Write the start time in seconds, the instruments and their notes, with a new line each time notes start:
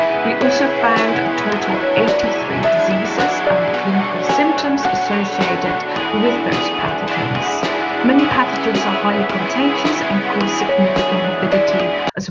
Already playing: clean electric guitar C#3 E4 G#4, overdriven electric guitar G#3 B3 E4, ambient pad B4 E5 G#5 C#6, felt piano E5
0.13 picked electric bass C#2, clean electric guitar B3
0.40 picked electric bass C#2, overdriven electric guitar E3 G#3, clean electric guitar E4, felt piano C#5, kick, ride
0.44 overdriven electric guitar B3 E4
0.69 picked electric bass C#2, clean electric guitar G#4
0.95 picked electric bass C#2, overdriven electric guitar E3 G#3 B3, clean electric guitar E4, snare, ride, tambourine
1.01 overdriven electric guitar E4
1.24 picked electric bass C#2, clean electric guitar B3
1.50 overdriven electric guitar E2 B2 F#3 G#3 D4, picked electric bass E2, clean electric guitar E3 F#4, ambient pad F#4 G#5 D6, kick, ride
1.55 overdriven electric guitar E4
1.77 picked electric bass E2, overdriven electric guitar D4 E4, clean electric guitar D4
1.82 overdriven electric guitar F#3 G#3, felt piano C#5
2.07 clean electric guitar F#4, felt piano D5, snare, ride, tambourine
2.35 picked electric bass E2, clean electric guitar G#3
2.61 picked electric bass E2, overdriven electric guitar F#3 G#3, clean electric guitar D4, felt piano E5, ride
2.65 overdriven electric guitar D4 E4
2.90 picked electric bass E2, clean electric guitar E4, kick
3.04 clean electric guitar F#4
3.16 picked electric bass E2, overdriven electric guitar F#3 G#3 D4, clean electric guitar D4, snare, ride, tambourine
3.20 overdriven electric guitar E4, felt piano F#5
3.45 picked electric bass E2, clean electric guitar G#3, felt piano D5
3.72 picked electric bass B1, overdriven electric guitar B2 F#3 A3 D4 F#4 C#5, clean electric guitar B2, ambient pad D4 A4 B5 C#6, ride
3.98 picked electric bass B1, overdriven electric guitar F#4 C#5, clean electric guitar F#4
4.03 overdriven electric guitar A3 D4
4.29 clean electric guitar C#5, felt piano G#5, snare, ride, tambourine
4.56 picked electric bass B1, clean electric guitar D4
4.82 picked electric bass B1, overdriven electric guitar A3 D4, clean electric guitar F#4, felt piano F#5, kick, ride
4.86 overdriven electric guitar F#4 C#5
5.12 picked electric bass B1, clean electric guitar C#5
5.38 picked electric bass B1, overdriven electric guitar A3 D4, clean electric guitar F#4, snare, ride, tambourine
5.42 overdriven electric guitar F#4 C#5
5.68 picked electric bass B1, clean electric guitar D4
5.93 picked electric bass E1, overdriven electric guitar E2 E3, clean electric guitar E3 G#4, ambient pad G#4 E5 F#5 D6, kick, ride
5.97 overdriven electric guitar G#3 D4 F#4
6.02 overdriven electric guitar E4
6.23 picked electric bass E1, clean electric guitar E4
6.52 clean electric guitar G#4, snare, ride, tambourine
6.79 picked electric bass E1, clean electric guitar D4
7.06 picked electric bass E1, overdriven electric guitar G#3 D4, clean electric guitar E4, ride
7.10 overdriven electric guitar E4 F#4
7.35 picked electric bass E1, clean electric guitar G#4, kick
7.61 picked electric bass E1, overdriven electric guitar G#3 D4, clean electric guitar E4, snare, ride, tambourine
7.65 overdriven electric guitar E4 F#4
7.90 picked electric bass E1, clean electric guitar D4
8.17 picked electric bass C#2, overdriven electric guitar C#3 G#3 B3 C#4, clean electric guitar C#3 G#4, ambient pad B5 C#6, ride
8.21 overdriven electric guitar E4
8.45 picked electric bass C#2, overdriven electric guitar B3 E4, clean electric guitar E4
8.51 overdriven electric guitar C#4
8.74 clean electric guitar G#4, snare, ride, tambourine
9.01 picked electric bass C#2, clean electric guitar B3
9.29 picked electric bass C#2, overdriven electric guitar G#3 B3 C#4, clean electric guitar E4, kick, ride
9.34 overdriven electric guitar E4
9.57 picked electric bass C#2, clean electric guitar G#4
9.84 picked electric bass C#2, overdriven electric guitar G#3 B3 C#4, clean electric guitar E4, snare, ride, tambourine
9.89 overdriven electric guitar E4
10.12 picked electric bass C#2, clean electric guitar B3
10.37 overdriven electric guitar E2 E3, picked electric bass E2, clean electric guitar E3, kick, ride
10.42 overdriven electric guitar G#3 D4 F#4, clean electric guitar G#4, ambient pad E5 F#5
10.46 overdriven electric guitar E4
10.68 picked electric bass E2, clean electric guitar E4, felt piano C#5
10.96 clean electric guitar G#4, snare, ride, tambourine
11.24 picked electric bass E2, clean electric guitar D4
11.50 picked electric bass E2, overdriven electric guitar G#3 D4, clean electric guitar E4, felt piano D5, ride
11.55 overdriven electric guitar E4 F#4
11.79 picked electric bass E2, clean electric guitar G#4, kick
12.06 overdriven electric guitar G#3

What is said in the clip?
We also found a total of 83 diseases and clinical symptoms associated with those pathogens. Many pathogens are highly contagious and cause significant morbidity as